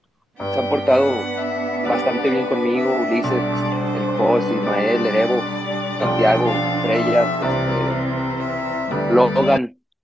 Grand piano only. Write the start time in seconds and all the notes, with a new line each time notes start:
0.40 G2
1.86 G3 D4 B4
3.23 B1
4.65 G3 D4 D5
6.01 B1 G3 F4 D5
7.42 C2 G3 E4 C5
8.91 D2 G3 D4 B4